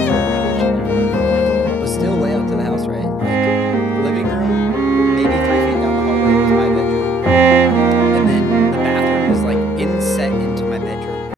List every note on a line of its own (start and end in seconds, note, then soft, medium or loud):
0.00 0.12 F2 medium
0.00 0.12 C3 soft
0.00 0.12 A#3 soft
0.00 0.13 C4 soft
0.00 0.11 D#5 medium
0.09 1.10 C#2 medium
0.09 1.10 G#3 medium
0.09 0.59 C#5 medium
0.27 0.54 A#3 soft
0.44 0.61 G#3 soft
0.60 0.89 A#3 soft
0.60 0.68 C5 medium
0.79 1.06 G#2 soft
0.85 1.14 A#4 medium
0.96 1.13 A#3 soft
1.13 2.15 D#2 soft
1.13 1.64 G3 soft
1.13 1.68 C5 medium
1.30 1.58 A#3 soft
1.48 1.65 G#3 soft
1.65 1.73 D#3 soft
1.65 1.93 A#3 soft
1.65 2.71 A#4 soft
1.82 2.10 A#2 soft
1.94 2.21 F3 soft
2.00 2.28 A#3 soft
2.17 2.45 A#2 soft
2.17 2.47 G3 soft
2.36 2.63 A#3 soft
2.46 2.71 F3 soft
2.53 2.70 G#3 soft
2.70 2.80 D#3 soft
2.70 2.97 A#3 soft
2.87 3.15 A#2 soft
2.99 3.07 F3 soft
3.04 3.22 A#3 soft
3.21 4.20 G#2 soft
3.21 3.75 C4 medium
3.21 3.75 G#4 soft
3.46 3.88 G#4 soft
3.72 4.26 A#3 medium
3.72 3.98 G4 soft
3.72 4.24 G4 soft
3.97 4.23 G#4 soft
4.24 5.22 C#2 soft
4.24 4.75 G#3 medium
4.24 4.32 F4 soft
4.48 4.74 D#4 soft
4.48 4.89 G#4 soft
4.74 5.26 C#4 medium
4.74 5.27 F4 soft
4.74 5.00 G4 soft
4.98 5.24 G#4 soft
5.24 6.22 D#2 medium
5.24 5.76 C4 medium
5.24 5.53 G4 soft
5.50 5.90 G4 soft
5.50 5.78 G#4 medium
5.74 7.01 A#3 medium
5.74 6.00 F4 soft
5.74 6.75 A#4 soft
6.00 6.41 G4 soft
6.25 6.65 A#2 medium
6.51 6.91 G4 medium
6.75 7.01 F4 soft
6.75 7.24 A#4 medium
7.01 7.26 G4 soft
7.24 8.23 F2 medium
7.24 7.71 C4 medium
7.24 7.77 G#4 medium
7.51 7.91 F4 soft
7.74 8.26 A#3 medium
7.74 8.01 D#4 soft
7.74 8.01 G4 soft
8.00 8.25 F4 medium
8.00 8.42 F4 soft
8.24 8.66 C3 soft
8.24 8.49 G#3 medium
8.24 8.74 F4 soft
8.50 8.75 A#3 medium
8.50 8.92 F4 soft
8.75 9.29 C4 medium
8.75 9.03 D#4 soft
8.75 9.30 G#4 soft
9.03 9.29 F4 soft
9.27 10.28 D#2 soft
9.27 9.81 G#3 medium
9.27 9.75 A#4 soft
9.54 9.95 A#4 soft
9.79 10.82 G3 soft
9.79 10.06 G#4 soft
9.79 10.32 C5 medium
10.06 10.47 A#4 soft
10.30 10.72 A#2 soft
10.30 10.83 A#4 soft
10.57 10.98 A#4 soft
10.82 11.08 G#4 soft
10.82 11.33 G#4 soft
11.08 11.34 A#4 soft